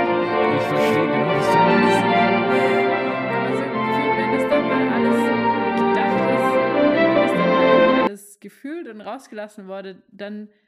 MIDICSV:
0, 0, Header, 1, 6, 480
1, 0, Start_track
1, 0, Key_signature, -1, "major"
1, 0, Tempo, 396563
1, 107, Time_signature, 3, 2, 24, 8
1, 2507, Tempo, 407056
1, 7787, Tempo, 398142
1, 9623, End_track
2, 0, Start_track
2, 0, Title_t, "Violin section"
2, 0, Program_c, 0, 48
2, 113, Note_on_c, 0, 72, 50
2, 1288, Note_off_c, 0, 72, 0
2, 1553, Note_on_c, 0, 74, 64
2, 1647, Note_off_c, 0, 74, 0
2, 1781, Note_on_c, 0, 82, 69
2, 2018, Note_off_c, 0, 82, 0
2, 2023, Note_on_c, 0, 81, 66
2, 2260, Note_off_c, 0, 81, 0
2, 2269, Note_on_c, 0, 79, 69
2, 2365, Note_off_c, 0, 79, 0
2, 2491, Note_on_c, 0, 77, 65
2, 2732, Note_off_c, 0, 77, 0
2, 2746, Note_on_c, 0, 74, 53
2, 2980, Note_on_c, 0, 77, 53
2, 2986, Note_off_c, 0, 74, 0
2, 3457, Note_off_c, 0, 77, 0
2, 3467, Note_on_c, 0, 76, 41
2, 3956, Note_off_c, 0, 76, 0
2, 4442, Note_on_c, 0, 84, 30
2, 4663, Note_off_c, 0, 84, 0
2, 4682, Note_on_c, 0, 81, 27
2, 4919, Note_off_c, 0, 81, 0
2, 4922, Note_on_c, 0, 84, 28
2, 5154, Note_on_c, 0, 81, 31
2, 5157, Note_off_c, 0, 84, 0
2, 5391, Note_off_c, 0, 81, 0
2, 5400, Note_on_c, 0, 84, 30
2, 5619, Note_off_c, 0, 84, 0
2, 5631, Note_on_c, 0, 81, 29
2, 5868, Note_on_c, 0, 82, 31
2, 5871, Note_off_c, 0, 81, 0
2, 6091, Note_off_c, 0, 82, 0
2, 6109, Note_on_c, 0, 79, 31
2, 6343, Note_on_c, 0, 82, 30
2, 6346, Note_off_c, 0, 79, 0
2, 6579, Note_on_c, 0, 79, 32
2, 6581, Note_off_c, 0, 82, 0
2, 6819, Note_off_c, 0, 79, 0
2, 6823, Note_on_c, 0, 82, 33
2, 7049, Note_off_c, 0, 82, 0
2, 7061, Note_on_c, 0, 79, 32
2, 7300, Note_on_c, 0, 76, 33
2, 7308, Note_off_c, 0, 79, 0
2, 7528, Note_off_c, 0, 76, 0
2, 7553, Note_on_c, 0, 79, 36
2, 7784, Note_on_c, 0, 76, 34
2, 7788, Note_off_c, 0, 79, 0
2, 8021, Note_on_c, 0, 79, 38
2, 8027, Note_off_c, 0, 76, 0
2, 8266, Note_off_c, 0, 79, 0
2, 8271, Note_on_c, 0, 76, 41
2, 8493, Note_off_c, 0, 76, 0
2, 8507, Note_on_c, 0, 79, 37
2, 8736, Note_on_c, 0, 84, 43
2, 8748, Note_off_c, 0, 79, 0
2, 8965, Note_off_c, 0, 84, 0
2, 8980, Note_on_c, 0, 81, 42
2, 9219, Note_on_c, 0, 84, 39
2, 9224, Note_off_c, 0, 81, 0
2, 9459, Note_on_c, 0, 81, 45
2, 9463, Note_off_c, 0, 84, 0
2, 9623, Note_off_c, 0, 81, 0
2, 9623, End_track
3, 0, Start_track
3, 0, Title_t, "Violin section"
3, 0, Program_c, 1, 48
3, 346, Note_on_c, 1, 66, 40
3, 351, Note_on_c, 1, 74, 38
3, 821, Note_off_c, 1, 66, 0
3, 823, Note_off_c, 1, 74, 0
3, 839, Note_on_c, 1, 66, 37
3, 843, Note_on_c, 1, 74, 40
3, 1293, Note_off_c, 1, 66, 0
3, 1296, Note_off_c, 1, 74, 0
3, 1308, Note_on_c, 1, 66, 44
3, 1310, Note_on_c, 1, 74, 43
3, 1540, Note_off_c, 1, 74, 0
3, 1542, Note_off_c, 1, 66, 0
3, 1553, Note_on_c, 1, 67, 46
3, 1554, Note_on_c, 1, 74, 47
3, 2461, Note_off_c, 1, 67, 0
3, 2462, Note_off_c, 1, 74, 0
3, 2508, Note_on_c, 1, 74, 42
3, 2512, Note_on_c, 1, 67, 42
3, 2971, Note_off_c, 1, 67, 0
3, 2977, Note_off_c, 1, 74, 0
3, 2986, Note_on_c, 1, 67, 34
3, 2988, Note_on_c, 1, 72, 37
3, 3460, Note_off_c, 1, 67, 0
3, 3461, Note_off_c, 1, 72, 0
3, 3464, Note_on_c, 1, 64, 42
3, 3559, Note_off_c, 1, 64, 0
3, 3709, Note_on_c, 1, 72, 40
3, 3803, Note_off_c, 1, 72, 0
3, 3954, Note_on_c, 1, 70, 42
3, 4194, Note_off_c, 1, 70, 0
3, 4201, Note_on_c, 1, 69, 38
3, 4295, Note_off_c, 1, 69, 0
3, 4440, Note_on_c, 1, 69, 48
3, 5107, Note_off_c, 1, 69, 0
3, 5147, Note_on_c, 1, 72, 45
3, 5242, Note_off_c, 1, 72, 0
3, 5380, Note_on_c, 1, 74, 52
3, 5475, Note_off_c, 1, 74, 0
3, 5613, Note_on_c, 1, 72, 51
3, 5708, Note_off_c, 1, 72, 0
3, 5864, Note_on_c, 1, 70, 50
3, 6681, Note_off_c, 1, 70, 0
3, 6702, Note_on_c, 1, 67, 46
3, 7298, Note_off_c, 1, 67, 0
3, 7314, Note_on_c, 1, 72, 55
3, 8027, Note_on_c, 1, 74, 54
3, 8030, Note_off_c, 1, 72, 0
3, 8264, Note_off_c, 1, 74, 0
3, 8274, Note_on_c, 1, 76, 59
3, 8369, Note_off_c, 1, 76, 0
3, 8523, Note_on_c, 1, 74, 58
3, 8616, Note_off_c, 1, 74, 0
3, 8752, Note_on_c, 1, 72, 69
3, 9572, Note_off_c, 1, 72, 0
3, 9585, Note_on_c, 1, 69, 70
3, 9623, Note_off_c, 1, 69, 0
3, 9623, End_track
4, 0, Start_track
4, 0, Title_t, "Viola section"
4, 0, Program_c, 2, 48
4, 342, Note_on_c, 2, 62, 35
4, 344, Note_on_c, 2, 57, 39
4, 811, Note_off_c, 2, 62, 0
4, 816, Note_off_c, 2, 57, 0
4, 825, Note_on_c, 2, 62, 39
4, 831, Note_on_c, 2, 57, 40
4, 1281, Note_off_c, 2, 62, 0
4, 1284, Note_off_c, 2, 57, 0
4, 1296, Note_on_c, 2, 62, 41
4, 1299, Note_on_c, 2, 57, 39
4, 1535, Note_on_c, 2, 55, 52
4, 1536, Note_off_c, 2, 62, 0
4, 1536, Note_on_c, 2, 65, 50
4, 1537, Note_off_c, 2, 57, 0
4, 2453, Note_off_c, 2, 55, 0
4, 2453, Note_off_c, 2, 65, 0
4, 2503, Note_on_c, 2, 55, 43
4, 2503, Note_on_c, 2, 65, 43
4, 2969, Note_off_c, 2, 55, 0
4, 2974, Note_off_c, 2, 65, 0
4, 2983, Note_on_c, 2, 55, 38
4, 2985, Note_on_c, 2, 60, 40
4, 3445, Note_off_c, 2, 55, 0
4, 3445, Note_off_c, 2, 60, 0
4, 3459, Note_on_c, 2, 55, 33
4, 3460, Note_on_c, 2, 60, 33
4, 4183, Note_off_c, 2, 55, 0
4, 4183, Note_off_c, 2, 60, 0
4, 4435, Note_on_c, 2, 57, 33
4, 4441, Note_on_c, 2, 65, 30
4, 4660, Note_off_c, 2, 57, 0
4, 4663, Note_off_c, 2, 65, 0
4, 4668, Note_on_c, 2, 69, 28
4, 4670, Note_on_c, 2, 60, 29
4, 4908, Note_on_c, 2, 57, 27
4, 4911, Note_on_c, 2, 65, 28
4, 4912, Note_off_c, 2, 69, 0
4, 4913, Note_off_c, 2, 60, 0
4, 5144, Note_on_c, 2, 60, 29
4, 5147, Note_on_c, 2, 69, 30
4, 5150, Note_off_c, 2, 57, 0
4, 5151, Note_off_c, 2, 65, 0
4, 5382, Note_on_c, 2, 57, 29
4, 5383, Note_on_c, 2, 65, 30
4, 5386, Note_off_c, 2, 60, 0
4, 5388, Note_off_c, 2, 69, 0
4, 5609, Note_off_c, 2, 57, 0
4, 5609, Note_off_c, 2, 65, 0
4, 5621, Note_on_c, 2, 69, 31
4, 5623, Note_on_c, 2, 60, 30
4, 5854, Note_on_c, 2, 58, 34
4, 5857, Note_on_c, 2, 67, 33
4, 5866, Note_off_c, 2, 60, 0
4, 5866, Note_off_c, 2, 69, 0
4, 6084, Note_off_c, 2, 58, 0
4, 6085, Note_off_c, 2, 67, 0
4, 6097, Note_on_c, 2, 70, 31
4, 6098, Note_on_c, 2, 62, 31
4, 6333, Note_on_c, 2, 67, 29
4, 6340, Note_off_c, 2, 62, 0
4, 6340, Note_off_c, 2, 70, 0
4, 6340, Note_on_c, 2, 58, 30
4, 6575, Note_on_c, 2, 70, 32
4, 6576, Note_off_c, 2, 67, 0
4, 6578, Note_on_c, 2, 62, 31
4, 6579, Note_off_c, 2, 58, 0
4, 6817, Note_off_c, 2, 70, 0
4, 6818, Note_off_c, 2, 62, 0
4, 6825, Note_on_c, 2, 58, 31
4, 6829, Note_on_c, 2, 67, 34
4, 7049, Note_off_c, 2, 58, 0
4, 7052, Note_off_c, 2, 67, 0
4, 7059, Note_on_c, 2, 62, 34
4, 7059, Note_on_c, 2, 70, 35
4, 7300, Note_on_c, 2, 55, 39
4, 7300, Note_on_c, 2, 64, 38
4, 7307, Note_off_c, 2, 70, 0
4, 7308, Note_off_c, 2, 62, 0
4, 7528, Note_off_c, 2, 55, 0
4, 7528, Note_off_c, 2, 64, 0
4, 7538, Note_on_c, 2, 60, 35
4, 7542, Note_on_c, 2, 67, 34
4, 7781, Note_off_c, 2, 60, 0
4, 7783, Note_off_c, 2, 67, 0
4, 7792, Note_on_c, 2, 64, 35
4, 7797, Note_on_c, 2, 55, 36
4, 8031, Note_off_c, 2, 64, 0
4, 8033, Note_off_c, 2, 55, 0
4, 8035, Note_on_c, 2, 60, 33
4, 8035, Note_on_c, 2, 67, 36
4, 8270, Note_on_c, 2, 64, 35
4, 8272, Note_off_c, 2, 60, 0
4, 8273, Note_off_c, 2, 67, 0
4, 8274, Note_on_c, 2, 55, 36
4, 8493, Note_off_c, 2, 64, 0
4, 8495, Note_off_c, 2, 55, 0
4, 8508, Note_on_c, 2, 60, 37
4, 8512, Note_on_c, 2, 67, 38
4, 8749, Note_off_c, 2, 60, 0
4, 8749, Note_on_c, 2, 57, 41
4, 8749, Note_on_c, 2, 65, 44
4, 8751, Note_off_c, 2, 67, 0
4, 8972, Note_off_c, 2, 57, 0
4, 8972, Note_off_c, 2, 65, 0
4, 8990, Note_on_c, 2, 60, 39
4, 8991, Note_on_c, 2, 69, 39
4, 9226, Note_on_c, 2, 57, 39
4, 9228, Note_on_c, 2, 65, 39
4, 9229, Note_off_c, 2, 60, 0
4, 9229, Note_off_c, 2, 69, 0
4, 9466, Note_off_c, 2, 57, 0
4, 9467, Note_off_c, 2, 65, 0
4, 9471, Note_on_c, 2, 60, 42
4, 9472, Note_on_c, 2, 69, 42
4, 9623, Note_off_c, 2, 60, 0
4, 9623, Note_off_c, 2, 69, 0
4, 9623, End_track
5, 0, Start_track
5, 0, Title_t, "Cello section"
5, 0, Program_c, 3, 48
5, 104, Note_on_c, 3, 45, 49
5, 510, Note_off_c, 3, 45, 0
5, 595, Note_on_c, 3, 45, 51
5, 995, Note_off_c, 3, 45, 0
5, 1067, Note_on_c, 3, 45, 55
5, 1468, Note_off_c, 3, 45, 0
5, 1545, Note_on_c, 3, 46, 48
5, 2937, Note_off_c, 3, 46, 0
5, 2988, Note_on_c, 3, 48, 34
5, 4179, Note_off_c, 3, 48, 0
5, 4432, Note_on_c, 3, 57, 38
5, 5103, Note_off_c, 3, 57, 0
5, 5155, Note_on_c, 3, 60, 42
5, 5249, Note_off_c, 3, 60, 0
5, 5393, Note_on_c, 3, 62, 41
5, 5488, Note_off_c, 3, 62, 0
5, 5630, Note_on_c, 3, 60, 38
5, 5865, Note_off_c, 3, 60, 0
5, 5869, Note_on_c, 3, 58, 40
5, 6695, Note_on_c, 3, 55, 45
5, 6700, Note_off_c, 3, 58, 0
5, 7303, Note_on_c, 3, 60, 48
5, 7307, Note_off_c, 3, 55, 0
5, 8023, Note_on_c, 3, 62, 53
5, 8024, Note_off_c, 3, 60, 0
5, 8263, Note_on_c, 3, 64, 57
5, 8267, Note_off_c, 3, 62, 0
5, 8505, Note_on_c, 3, 62, 50
5, 8507, Note_off_c, 3, 64, 0
5, 8747, Note_off_c, 3, 62, 0
5, 8749, Note_on_c, 3, 60, 53
5, 9570, Note_off_c, 3, 60, 0
5, 9623, End_track
6, 0, Start_track
6, 0, Title_t, "Double bass section"
6, 0, Program_c, 4, 48
6, 103, Note_on_c, 4, 33, 49
6, 510, Note_off_c, 4, 33, 0
6, 584, Note_on_c, 4, 33, 52
6, 989, Note_off_c, 4, 33, 0
6, 1064, Note_on_c, 4, 33, 58
6, 1466, Note_off_c, 4, 33, 0
6, 1545, Note_on_c, 4, 34, 53
6, 2937, Note_off_c, 4, 34, 0
6, 2986, Note_on_c, 4, 36, 39
6, 4178, Note_off_c, 4, 36, 0
6, 4444, Note_on_c, 4, 29, 42
6, 4841, Note_off_c, 4, 29, 0
6, 4922, Note_on_c, 4, 29, 40
6, 5317, Note_off_c, 4, 29, 0
6, 5388, Note_on_c, 4, 29, 43
6, 5790, Note_off_c, 4, 29, 0
6, 5869, Note_on_c, 4, 34, 43
6, 6268, Note_off_c, 4, 34, 0
6, 6348, Note_on_c, 4, 34, 45
6, 6743, Note_off_c, 4, 34, 0
6, 6822, Note_on_c, 4, 34, 50
6, 7231, Note_off_c, 4, 34, 0
6, 7308, Note_on_c, 4, 36, 48
6, 7709, Note_off_c, 4, 36, 0
6, 7776, Note_on_c, 4, 36, 47
6, 8184, Note_off_c, 4, 36, 0
6, 8264, Note_on_c, 4, 36, 51
6, 8668, Note_off_c, 4, 36, 0
6, 8751, Note_on_c, 4, 41, 58
6, 9151, Note_off_c, 4, 41, 0
6, 9232, Note_on_c, 4, 41, 57
6, 9623, Note_off_c, 4, 41, 0
6, 9623, End_track
0, 0, End_of_file